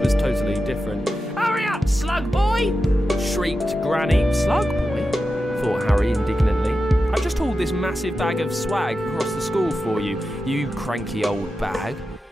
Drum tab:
HH |x-----------x-----------x-----------x---x---x---x-----------x-----------x-----------x-----------|x-----------x-----------x-----------x---x---x---x-----------x-----------x-----------x-----------|x-----------x-----------x-----------x-----------x-----------x--x--x--x--x-----------o-----------|
SD |------------------------o-----------------------------------------------o-----------------------|------------------------o-----------------------------------------------o-----------------------|------------------------o-----------------r-----------------------------o-----------r-----------|
BD |o-----------------------------------------o-----------o-----------o-----------------------------|o-----------------------------------------o-----------o-----------o-----------------------------|------------------------------------------------------------------------------------------------|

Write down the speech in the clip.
was totally different. Hurry up, slug boy! shrieked Granny. Slug boy? thought Harry indignantly. I've just hauled this massive bag of swag across the school for you, you cranky old bag.